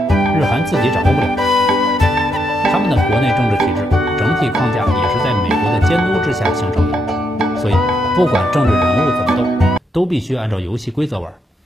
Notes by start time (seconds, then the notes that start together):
0.09 G2 G4 B4 D5 G5 G#5 B5, bombo low
0.14 G5
0.26 bombo rim
0.41 G4 G#4 B4 D5 G5 B5
0.57 B4 D5 B5
0.72 B3 D4 G4 B4 D5 G5 A5 B5
0.76 A4
1.04 B3 D4 G4 G#4 B4 D5 G5 B5, bombo rim, bombo low
1.09 G4
1.21 B4 D5 B5, bombo rim
1.37 G4 B4 D5 G5 B5
1.68 B3 D4 G4 B4 D5 G5 B5, bombo rim
1.86 B4 D5 B5
1.99 D3 G4 A4 B4 D5 G5 A5 B5, bombo low
2.17 bombo rim
2.29 A4 B4 G5 B5
2.34 D5 A5 B5
2.49 B4 D5 B5
2.64 B3 D4 G4 B4 D5 G5 B5, bombo rim
2.94 B3 D4 G4 B4 D5 G5 B5, bombo rim, bombo low
3.12 B4 D5 B5, bombo rim
3.28 G4 B4 D5 G5 B5
3.59 B3 D4 G4 B4 D5 G5 B5, bombo rim
3.76 B4 D5 B5
3.90 D3 F#4 A4 D5 F#5 G5, bombo low
3.95 F#5
4.07 bombo rim
4.24 A4 D5 F#5
4.40 D5 F#5
4.54 A3 D4 F#4 A4 B4 D5 F#5 B5, bombo rim
4.58 A4 A5
4.81 D5 D6
4.85 A3 D4 F#4 A4 C#5 D5 F#5 C#6, bombo rim, bombo low
4.90 B4 B5
5.04 D5 F#5, bombo rim
5.19 A4 D5 F#5
5.48 A3 D4 F#4 A4 D5 F#5 A5, bombo rim
5.66 D5 F#5
5.81 A2 F#4 A4 D5 F#5, bombo low
5.99 bombo rim
6.14 A4 D5 F#5
6.29 D5 F#5, bombo rim
6.44 A3 D4 F#4 A4 D5 F#5, bombo rim
6.76 A3 D4 F#4 A4 D5 F#5, bombo low
6.93 D5 F#5, bombo rim
7.07 A4 D5 F#5, bombo rim
7.38 A3 D4 F#4 A4 D5 F#5, bombo rim
7.55 D5 F#5
7.70 B2 B4 D#5 F#5 B5, bombo low
7.89 bombo rim
8.03 B4 D#5 F#5
8.19 D#5 F#5
8.26 D#5 D#6
8.32 B3 D#4 F#4 B4 D#5 F#5 D6 D#6, bombo rim
8.39 D5
8.64 B3 D#4 F#4 B4 D#5 E5 F#5 E6, bombo rim, bombo low
8.68 D#5 D#6
8.81 D#5 F#5, bombo rim
8.97 B4 D#5 F#5
9.26 B3 D#4 F#4 B4 D5 D#5 F#5 D6, bombo rim
9.45 D#5 F#5
9.60 F#2 B4 D#5 F#5 A#5, bombo low
9.72 B5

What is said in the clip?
日韩自己掌握不了。他们的国内政治体制整体框架也是在美国的监督之下形成的，所以不管政治人物怎么斗，都必须按照游戏规则玩，